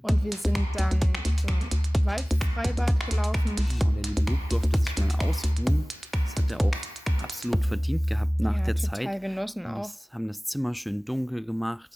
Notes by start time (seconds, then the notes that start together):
0.09 kick, closed hi-hat
0.32 snare, closed hi-hat
0.45 D2, closed hi-hat
0.55 finger snap, kick, snare, closed hi-hat
0.78 D2, closed hi-hat
0.91 D2, closed hi-hat
1.01 kick, closed hi-hat
1.15 finger snap
1.25 D2, closed hi-hat
1.38 closed hi-hat
1.48 finger snap, kick, snare, closed hi-hat
1.61 snare, closed hi-hat
1.71 D2, closed hi-hat
1.84 closed hi-hat
1.95 kick, closed hi-hat
2.08 snare
2.18 closed hi-hat
2.31 D2, closed hi-hat
2.41 finger snap, kick, snare, closed hi-hat
2.64 D2, kick, closed hi-hat
2.77 D2, closed hi-hat
2.87 kick, closed hi-hat
3.00 finger snap, snare
3.11 D2, closed hi-hat
3.24 closed hi-hat
3.34 finger snap, kick, snare, closed hi-hat
3.47 closed hi-hat
3.57 C2, snare, closed hi-hat, open hi-hat
3.70 closed hi-hat
3.81 kick, closed hi-hat
4.04 snare, closed hi-hat
4.17 D2, closed hi-hat
4.27 finger snap, kick, snare, closed hi-hat
4.50 D2, closed hi-hat
4.63 D2, closed hi-hat
4.74 kick, closed hi-hat
4.87 finger snap
4.97 D2, closed hi-hat
5.10 closed hi-hat
5.20 finger snap, kick, snare, closed hi-hat
5.33 snare, closed hi-hat
5.44 D2, closed hi-hat
5.57 closed hi-hat
5.67 kick, closed hi-hat
5.90 closed hi-hat
6.03 closed hi-hat
6.13 finger snap, kick, closed hi-hat
6.37 kick, closed hi-hat
6.49 closed hi-hat
6.60 kick, closed hi-hat
6.73 finger snap
6.83 closed hi-hat
6.96 closed hi-hat
7.06 finger snap, kick, closed hi-hat
7.19 closed hi-hat
7.30 closed hi-hat
7.42 closed hi-hat
7.53 D2, kick